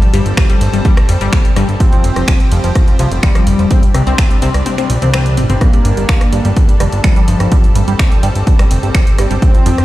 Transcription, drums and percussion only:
0.02 closed hi-hat
0.14 open hi-hat
0.26 closed hi-hat
0.37 finger snap, kick, cross-stick, closed hi-hat
0.50 closed hi-hat
0.61 open hi-hat
0.73 closed hi-hat
0.85 kick, closed hi-hat
0.97 finger snap, cross-stick, closed hi-hat
1.09 open hi-hat
1.21 closed hi-hat
1.33 finger snap, kick, closed hi-hat
1.45 closed hi-hat
1.56 cross-stick, open hi-hat
1.69 closed hi-hat
1.80 kick, closed hi-hat
1.93 closed hi-hat
2.04 open hi-hat
2.16 cross-stick, closed hi-hat
2.28 finger snap, kick, closed hi-hat
2.40 closed hi-hat
2.52 open hi-hat
2.64 closed hi-hat
2.75 kick, cross-stick, closed hi-hat
2.88 closed hi-hat
2.99 open hi-hat
3.12 closed hi-hat
3.23 finger snap, kick, closed hi-hat
3.35 cross-stick, closed hi-hat
3.47 open hi-hat
3.59 closed hi-hat
3.71 kick, closed hi-hat
3.83 closed hi-hat
3.94 cross-stick, open hi-hat
4.07 closed hi-hat
4.18 finger snap, kick, closed hi-hat
4.31 closed hi-hat
4.42 open hi-hat
4.54 cross-stick, open hi-hat
4.66 closed hi-hat, high tom
4.78 finger snap, closed hi-hat, high tom
4.90 open hi-hat
5.02 closed hi-hat, mid tom
5.14 finger snap, cross-stick, closed hi-hat, mid tom
5.26 closed hi-hat, mid tom
5.37 mid tom, open hi-hat
5.50 closed hi-hat, mid tom
5.61 kick, cross-stick, closed hi-hat
5.73 closed hi-hat
5.85 open hi-hat
5.97 closed hi-hat
6.09 finger snap, kick, closed hi-hat
6.21 cross-stick, closed hi-hat
6.33 open hi-hat
6.45 closed hi-hat
6.56 kick, closed hi-hat
6.69 closed hi-hat
6.80 cross-stick, open hi-hat
6.92 closed hi-hat
7.04 finger snap, kick, closed hi-hat
7.16 closed hi-hat
7.28 open hi-hat
7.40 cross-stick, closed hi-hat
7.52 kick, closed hi-hat
7.64 closed hi-hat
7.75 open hi-hat
7.88 closed hi-hat
7.99 finger snap, kick, cross-stick, closed hi-hat
8.12 closed hi-hat
8.23 open hi-hat
8.35 closed hi-hat
8.47 kick, closed hi-hat
8.59 finger snap, cross-stick, closed hi-hat
8.71 open hi-hat
8.83 closed hi-hat
8.95 finger snap, kick, closed hi-hat
9.07 closed hi-hat
9.18 cross-stick, open hi-hat
9.31 closed hi-hat
9.42 kick, closed hi-hat
9.54 closed hi-hat
9.66 open hi-hat
9.78 cross-stick, closed hi-hat

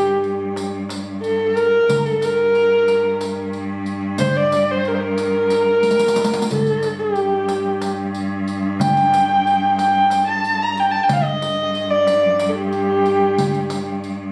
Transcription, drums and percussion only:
0.24 riq
0.56 riq, darbuka tek
0.89 riq, darbuka tek
1.23 riq, darbuka ka
1.57 riq
1.89 riq, darbuka dum
2.06 riq
2.22 riq, darbuka tek
2.55 riq
2.88 riq, darbuka tek
3.21 riq, darbuka tek
3.53 riq
3.86 riq
4.18 riq, darbuka dum
4.35 riq
4.52 riq, darbuka tek
4.85 riq
5.18 riq, darbuka tek
5.50 riq, darbuka tek
5.83 riq
5.91 riq
5.99 riq
6.08 riq
6.16 riq
6.24 riq
6.33 riq
6.42 riq
6.51 riq, darbuka dum
6.67 riq
6.83 riq, darbuka tek
7.16 riq
7.49 riq, darbuka tek
7.82 riq, darbuka tek
8.15 riq
8.47 riq, darbuka ka
8.80 riq, darbuka dum
8.97 riq
9.12 riq, darbuka tek
9.47 riq
9.78 riq, darbuka tek
10.10 riq, darbuka tek
10.44 riq, darbuka ka
10.77 riq, darbuka ka
11.09 riq, darbuka dum
11.42 riq, darbuka tek
11.75 riq
12.07 riq, darbuka tek
12.40 riq, darbuka tek
12.73 riq
13.06 riq
13.38 riq, darbuka dum
13.54 riq, darbuka ka
13.70 riq, darbuka tek
14.04 riq

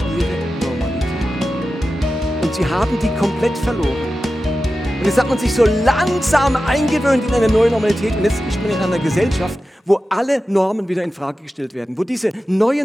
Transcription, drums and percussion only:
0.00 kick, ride
0.20 kick, ride
0.41 ride
0.61 snare, ride
0.81 kick, snare, ride
1.01 kick, ride
1.21 kick, ride
1.41 snare, ride
1.62 ride
1.82 kick, snare, ride
2.02 kick, crash
2.22 kick, snare, ride
2.42 snare, ride
2.62 kick, ride
2.82 kick, snare, ride
3.02 kick, snare, ride
3.23 snare, ride
3.43 snare, ride
3.63 kick, snare, ride
3.83 kick, ride
4.04 ride
4.23 snare, ride
4.44 kick, snare, ride
4.64 kick, ride
4.85 kick, snare, ride
5.04 snare, ride
5.25 ride
5.45 kick, ride
5.65 kick, ride
5.86 kick, ride
6.07 snare, ride
6.27 kick, snare, ride
6.47 kick, ride
6.67 kick, ride
6.88 snare, ride
7.08 snare, ride
7.28 kick, ride
7.49 kick, ride
7.70 ride
7.89 snare, ride
8.09 kick, ride
8.30 kick, snare, ride
8.50 kick, snare, ride
8.71 snare
8.81 snare
9.01 mid tom
9.11 mid tom
9.22 floor tom
9.31 kick, crash

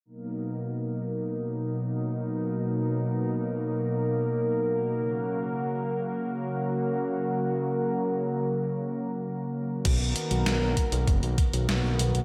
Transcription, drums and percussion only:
9.85 kick, closed hi-hat, crash
10.16 closed hi-hat
10.31 closed hi-hat
10.46 snare, closed hi-hat
10.77 kick, closed hi-hat
10.92 closed hi-hat
11.07 kick, closed hi-hat
11.23 closed hi-hat
11.38 kick, closed hi-hat
11.53 closed hi-hat
11.69 snare, closed hi-hat
11.99 closed hi-hat
12.15 closed hi-hat

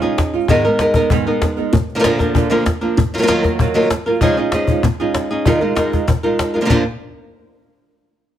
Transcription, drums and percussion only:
0.18 cajon bass, cajon slap
0.33 cajon slap
0.48 cajon bass
0.79 cajon slap
0.94 cajon bass
1.10 cajon bass
1.42 cajon bass, cajon slap
1.58 cajon slap
1.73 cajon bass
1.89 cajon slap
2.04 cajon slap
2.20 cajon bass, cajon slap
2.35 cajon bass
2.66 cajon bass, cajon slap
2.98 cajon bass
3.13 cajon slap
3.29 cajon slap
3.44 cajon bass, cajon slap
3.59 cajon bass
3.91 cajon slap
4.21 cajon bass
4.37 cajon slap
4.52 cajon slap
4.68 cajon bass
4.83 cajon bass
5.14 cajon slap
5.46 cajon bass
5.76 cajon slap
5.93 cajon bass, cajon slap
6.08 cajon bass
6.39 cajon slap
6.70 cajon bass

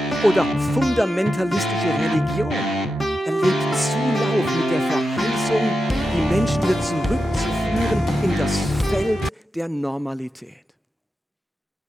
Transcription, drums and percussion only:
5.90 kick, open hi-hat
6.31 open hi-hat
6.62 snare, open hi-hat
7.04 kick, open hi-hat
7.34 kick, open hi-hat
7.76 open hi-hat
8.07 snare, open hi-hat
8.49 open hi-hat
8.80 kick, open hi-hat
9.22 open hi-hat

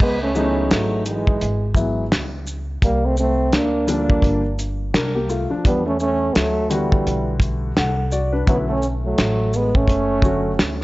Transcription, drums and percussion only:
0.00 kick, crash
0.35 shaker
0.71 snare, closed hi-hat
1.06 closed hi-hat, shaker
1.27 kick
1.41 closed hi-hat
1.75 kick, shaker
2.12 snare, closed hi-hat
2.47 shaker
2.82 kick, closed hi-hat
3.17 shaker
3.53 snare, closed hi-hat
3.88 closed hi-hat, shaker
4.10 kick
4.22 kick, closed hi-hat
4.59 closed hi-hat, shaker
4.94 snare, closed hi-hat
5.29 shaker
5.65 kick, closed hi-hat
6.00 shaker
6.35 snare, closed hi-hat
6.71 closed hi-hat, shaker
6.92 kick
7.07 closed hi-hat
7.40 kick, closed hi-hat, shaker
7.77 snare, closed hi-hat
8.12 shaker
8.47 kick, closed hi-hat
8.82 shaker
9.18 snare, closed hi-hat
9.53 shaker
9.75 kick
9.87 kick, closed hi-hat
10.22 kick, shaker
10.59 snare, closed hi-hat

